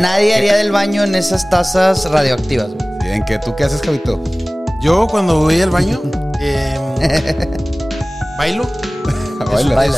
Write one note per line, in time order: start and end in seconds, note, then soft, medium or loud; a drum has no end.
0.00 1.12 E5 medium
0.00 0.92 G#5 loud
0.09 1.34 C#5 medium
0.09 closed hi-hat medium
0.30 1.34 G#4 medium
0.30 closed hi-hat medium
0.50 1.34 E4 medium
0.50 finger snap medium
0.50 snare loud
0.50 closed hi-hat medium
0.71 1.34 C#4 medium
0.92 closed hi-hat soft
0.99 closed hi-hat medium
1.06 closed hi-hat medium
1.13 1.34 E5 medium
1.13 closed hi-hat medium
1.34 1.54 F#1 loud
1.34 2.59 G#5 loud
1.34 kick loud
1.34 closed hi-hat medium
1.54 1.75 F#1 loud
1.54 2.79 F#5 medium
1.54 kick medium
1.76 3.01 A4 medium
1.76 closed hi-hat medium
1.96 2.16 F#1 loud
1.96 3.01 G#4 medium
1.96 kick medium
1.96 closed hi-hat medium
1.96 open hi-hat medium
2.02 closed hi-hat medium
2.07 closed hi-hat medium
2.12 closed hi-hat medium
2.17 3.00 F#4 medium
2.17 finger snap medium
2.17 snare loud
2.17 closed hi-hat medium
2.38 2.58 F#2 loud
2.38 3.01 A3 medium
2.38 kick medium
2.38 closed hi-hat medium
2.44 closed hi-hat medium
2.49 closed hi-hat medium
2.54 closed hi-hat medium
2.59 closed hi-hat medium
2.80 3.00 F#1 loud
2.80 3.01 F#5 medium
2.80 kick medium
2.80 closed hi-hat medium
3.00 3.21 E1 loud
3.00 4.25 G#5 loud
3.00 kick loud
3.00 closed hi-hat medium
3.21 3.61 E1 loud
3.21 4.46 E5 medium
3.21 kick medium
3.42 4.67 B4 medium
3.42 closed hi-hat medium
3.63 3.83 E1 loud
3.63 4.67 G#4 medium
3.63 kick medium
3.63 closed hi-hat medium
3.83 4.67 E4 medium
3.83 finger snap medium
3.83 snare loud
3.83 closed hi-hat medium
4.05 4.25 E1 loud
4.05 4.67 B3 medium
4.05 kick medium
4.26 4.46 E2 loud
4.26 kick medium
4.26 closed hi-hat medium
4.32 closed hi-hat medium
4.39 closed hi-hat medium
4.46 4.67 E5 medium
4.46 closed hi-hat medium
4.67 4.87 D2 loud
4.67 5.92 A5 loud
4.67 kick loud
4.67 closed hi-hat medium
4.87 5.08 D2 loud
4.87 6.12 F#5 medium
4.87 kick medium
5.09 6.34 D5 medium
5.09 closed hi-hat medium
5.29 5.70 D2 loud
5.29 6.34 A4 medium
5.29 kick medium
5.29 closed hi-hat medium
5.29 open hi-hat medium
5.35 closed hi-hat medium
5.41 closed hi-hat medium
5.46 closed hi-hat medium
5.50 6.34 F#4 medium
5.50 finger snap medium
5.50 snare loud
5.50 closed hi-hat medium
5.71 5.91 D2 loud
5.71 6.34 D4 medium
5.71 kick loud
5.71 closed hi-hat medium
5.77 closed hi-hat medium
5.82 closed hi-hat medium
5.87 closed hi-hat medium
5.92 closed hi-hat medium
6.13 6.33 D3 loud
6.13 6.34 F#5 medium
6.13 kick medium
6.13 closed hi-hat medium
6.34 6.54 C#2 loud
6.34 7.59 G#5 loud
6.34 kick loud
6.34 closed hi-hat medium
6.55 6.75 C#2 loud
6.55 7.79 E5 medium
6.55 kick medium
6.76 8.01 C#5 medium
6.76 closed hi-hat medium
6.96 7.36 C#2 loud
6.96 8.01 G#4 medium
6.96 kick medium
6.96 closed hi-hat medium
7.17 8.01 E4 medium
7.17 finger snap medium
7.17 snare loud
7.17 closed hi-hat medium
7.38 7.58 B1 loud
7.38 8.01 C#4 medium
7.38 kick medium
7.59 7.79 C#2 loud
7.59 kick medium
7.59 closed hi-hat soft
7.66 closed hi-hat medium
7.70 kick medium
7.70 closed hi-hat medium
7.80 8.01 E5 medium
7.80 kick medium
7.80 closed hi-hat medium
7.91 snare medium
8.01 8.21 F#1 loud
8.01 9.66 C#3 medium
8.01 9.96 F#3 medium
8.01 9.66 A3 medium
8.01 9.66 F#4 medium
8.01 9.26 G#5 loud
8.01 kick loud
8.01 closed hi-hat medium
8.01 crash loud
8.21 8.41 F#1 loud
8.21 9.45 F#5 medium
8.21 8.41 F#6 medium
8.21 kick medium
8.42 9.67 A4 medium
8.42 closed hi-hat medium
8.63 8.83 F#1 loud
8.63 9.67 G#4 medium
8.63 kick loud
8.63 closed hi-hat medium
8.63 open hi-hat medium
8.69 closed hi-hat medium
8.74 closed hi-hat medium
8.79 closed hi-hat medium
8.83 9.67 F#4 medium
8.83 9.04 E6 medium
8.83 finger snap medium
8.83 snare loud
8.83 closed hi-hat medium
9.05 9.25 F#2 loud
9.05 9.68 A3 medium
9.05 9.44 D6 medium
9.05 kick loud
9.05 closed hi-hat medium
9.10 closed hi-hat medium
9.16 closed hi-hat medium
9.21 closed hi-hat medium
9.26 closed hi-hat medium
9.46 9.66 F#1 loud
9.46 9.67 F#5 medium
9.46 9.66 C#6 medium
9.46 kick medium
9.46 closed hi-hat medium
9.67 9.87 E1 loud
9.67 9.96 E3 medium
9.67 9.96 B3 medium
9.67 9.96 G#4 medium
9.67 9.96 G#5 loud
9.67 kick loud
9.67 closed hi-hat medium
9.88 9.96 E1 loud
9.88 9.96 E5 medium
9.88 9.96 D6 medium
9.88 kick medium